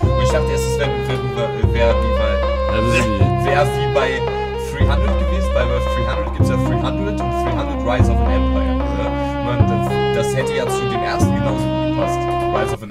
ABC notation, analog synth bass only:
X:1
M:6/8
L:1/8
Q:3/8=75
K:none
V:1 name="Analog synth bass" clef=bass
C,,6 | C,,6 | C,,6 | C,,6 |
C,,6 | C,,6 | C,,6 | C,,6 |]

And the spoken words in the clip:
Und ich dachte erst, es wäre wär, wie bei- wär, bei- Hä, wissen wie? wär wie bei 300 gewesen, weil bei 300 gibt es ja 300 und 300 Rise of an Empire. Ne? Und dann, das, das hätte ja zu dem ersten genauso gut gepasst, Rise of an